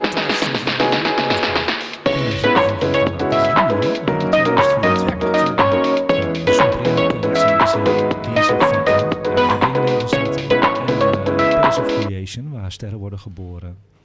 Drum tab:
CC |----------------|x---------------|----------------|----------------|
HH |-xox-xox-xox-xox|-xox-xox-xox-xox|-xox-xox-xox-xox|-xox-xox-xox-xox|
SH |xxxxxxxxxxxxxxxx|xxxxxxxxxxxxxxxx|xxxxxxxxxxxxxxxx|xxxxxxxxxxxxxxxx|
CP |----------------|----x-------x---|----x-------x---|----x-------x---|
SD |oooooooooooooo--|----------------|----------------|----------------|
BD |o---o---o-------|o---o---o---o---|o---o---o---o---|o---o---o---o---|

CC |----------------|----------------|
HH |-xox-xox-xox-xox|-xox-xox-xox-xox|
SH |xxxxxxxxxxxxxxxx|xxxxxxxxxxxxxxxx|
CP |----x------xx---|----x-------x---|
SD |----------------|----------------|
BD |o---o---o---o---|o---o---o---o---|